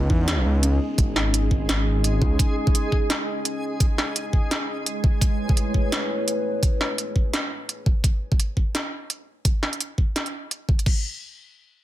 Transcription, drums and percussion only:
0.10 kick
0.28 snare, closed hi-hat
0.63 closed hi-hat
0.98 kick, closed hi-hat
1.16 snare
1.34 closed hi-hat
1.51 kick
1.69 snare, closed hi-hat
2.04 closed hi-hat
2.22 kick
2.39 kick, closed hi-hat
2.67 kick
2.75 closed hi-hat
2.92 kick
3.10 snare, closed hi-hat
3.45 closed hi-hat
3.80 kick, closed hi-hat
3.98 snare
4.16 closed hi-hat
4.33 kick
4.51 snare, closed hi-hat
4.86 closed hi-hat
5.04 kick
5.21 kick, closed hi-hat
5.49 kick
5.57 closed hi-hat
5.74 kick
5.92 snare, closed hi-hat
6.28 closed hi-hat
6.63 kick, closed hi-hat
6.81 snare
6.98 closed hi-hat
7.16 kick
7.33 snare, closed hi-hat
7.69 closed hi-hat
7.86 kick
8.04 kick, closed hi-hat
8.32 kick
8.40 closed hi-hat
8.57 kick
8.75 snare, closed hi-hat
9.10 closed hi-hat
9.45 kick, closed hi-hat
9.63 snare
9.73 closed hi-hat
9.81 closed hi-hat
9.98 kick
10.16 snare, closed hi-hat
10.26 closed hi-hat
10.51 closed hi-hat
10.69 kick
10.79 closed hi-hat
10.86 kick, crash

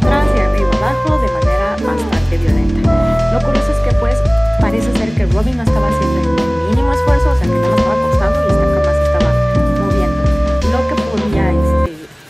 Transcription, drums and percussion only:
0.02 kick, ride
0.23 snare
0.37 ride
0.58 ride
0.72 snare, hi-hat pedal, ride
1.07 kick, ride
1.27 ride
1.42 kick, ride
1.78 ride
1.98 snare, ride
2.13 snare, hi-hat pedal, ride
2.48 kick, ride
2.69 ride
2.84 kick, ride
3.06 snare
3.19 ride
3.40 ride
3.55 snare, hi-hat pedal, ride
3.90 kick, ride
4.11 ride
4.25 kick, ride
4.60 kick, ride
4.81 snare, ride
4.95 snare, hi-hat pedal, ride
5.17 kick
5.31 kick, ride
5.53 ride
5.67 kick, ride
5.89 snare
6.02 ride
6.23 ride
6.38 snare, hi-hat pedal, ride
6.72 kick, ride
6.93 ride
7.08 kick, ride
7.44 ride
7.63 snare, ride
7.78 snare, hi-hat pedal, ride
8.13 kick, ride
8.35 ride
8.49 kick, ride
8.84 ride
9.05 ride
9.21 snare, hi-hat pedal, ride
9.55 kick, ride
9.76 ride
9.90 kick, ride
10.24 kick, snare, ride
10.46 snare, ride
10.62 hi-hat pedal, ride
10.97 snare, ride
11.17 snare, ride

